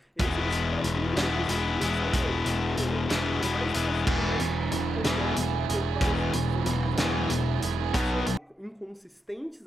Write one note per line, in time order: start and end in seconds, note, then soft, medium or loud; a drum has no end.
0.19 0.76 E1 medium
0.19 1.18 E2 medium
0.19 1.17 B2 medium
0.19 1.18 E3 medium
0.19 1.17 G#3 medium
0.19 1.17 B3 medium
0.19 1.16 E4 medium
0.19 kick medium
0.19 closed hi-hat medium
0.52 closed hi-hat medium
0.84 1.12 E1 medium
0.84 closed hi-hat medium
1.16 1.45 E1 medium
1.16 2.12 E2 medium
1.16 1.82 B2 medium
1.16 1.48 E3 medium
1.16 1.49 G#3 medium
1.16 1.50 B3 medium
1.16 1.51 E4 medium
1.16 snare medium
1.16 closed hi-hat medium
1.48 1.77 E1 medium
1.48 1.83 E3 medium
1.48 1.82 G#3 medium
1.48 1.81 B3 medium
1.48 1.80 E4 medium
1.48 closed hi-hat medium
1.81 2.09 E1 medium
1.81 2.13 E3 medium
1.81 2.13 G#3 medium
1.81 2.14 B3 medium
1.81 2.14 E4 medium
1.81 closed hi-hat medium
2.13 2.42 E1 medium
2.13 3.11 E2 medium
2.13 3.11 B2 medium
2.13 3.10 E3 medium
2.13 3.09 G#3 medium
2.13 3.09 B3 medium
2.13 3.08 E4 medium
2.13 kick medium
2.13 closed hi-hat medium
2.46 2.74 E1 medium
2.46 closed hi-hat medium
2.77 3.06 E1 medium
2.77 closed hi-hat medium
3.09 3.38 E1 medium
3.09 3.76 E2 medium
3.09 3.76 B2 medium
3.09 3.41 E3 medium
3.09 3.42 G#3 medium
3.09 3.43 B3 medium
3.09 3.44 E4 medium
3.09 snare medium
3.09 closed hi-hat medium
3.42 3.71 E1 medium
3.42 3.76 E3 medium
3.42 3.75 G#3 medium
3.42 3.74 B3 medium
3.42 3.73 E4 medium
3.42 closed hi-hat medium
3.74 4.03 E1 medium
3.74 4.06 E3 medium
3.74 4.06 G#3 medium
3.74 4.06 B3 medium
3.74 4.05 E4 medium
3.74 closed hi-hat medium
4.07 4.35 E1 medium
4.07 4.37 E2 medium
4.07 4.38 B2 medium
4.07 5.69 E3 medium
4.07 4.38 E3 loud
4.07 kick loud
4.07 crash medium
4.40 4.67 E1 medium
4.40 4.69 E2 medium
4.40 4.69 B2 medium
4.40 6.05 F#3 medium
4.40 closed hi-hat medium
4.72 5.00 E1 medium
4.72 5.01 E2 medium
4.72 5.01 B2 medium
4.72 5.36 E4 medium
4.72 closed hi-hat medium
5.04 5.32 E1 medium
5.04 5.35 E2 medium
5.04 5.35 B2 medium
5.04 5.35 E3 medium
5.04 5.68 G#4 medium
5.04 snare loud
5.04 closed hi-hat medium
5.36 5.65 E1 medium
5.36 5.65 E2 medium
5.36 5.66 B2 medium
5.36 6.64 E4 medium
5.36 closed hi-hat medium
5.69 5.97 E1 medium
5.69 6.97 G#4 medium
5.69 closed hi-hat medium
6.01 6.29 E1 medium
6.01 6.32 E2 medium
6.01 6.32 B2 medium
6.01 7.63 E3 medium
6.01 6.32 E3 medium
6.01 kick loud
6.01 closed hi-hat medium
6.33 6.61 E1 medium
6.33 6.62 E2 medium
6.33 6.63 B2 medium
6.33 7.95 F#3 medium
6.33 closed hi-hat medium
6.65 6.93 E1 medium
6.65 6.95 E2 medium
6.65 6.95 B2 medium
6.65 7.30 E4 medium
6.65 closed hi-hat medium
6.97 7.26 E1 medium
6.97 7.28 E2 medium
6.97 7.29 B2 medium
6.97 7.29 E3 medium
6.97 7.62 G#4 medium
6.97 snare loud
6.97 closed hi-hat medium
7.30 7.58 E1 medium
7.30 7.59 E2 medium
7.30 7.59 B2 medium
7.30 7.95 E4 medium
7.30 closed hi-hat medium
7.62 7.90 E1 medium
7.62 7.95 G#4 medium
7.62 closed hi-hat medium
7.94 8.22 B1 medium
7.94 8.25 B2 medium
7.94 8.37 B2 medium
7.94 8.25 F#3 medium
7.94 8.25 B3 medium
7.94 kick loud
7.94 closed hi-hat medium
8.26 8.37 B1 medium
8.26 8.37 B2 medium
8.26 8.37 D#3 medium
8.26 8.37 F#3 medium
8.26 closed hi-hat medium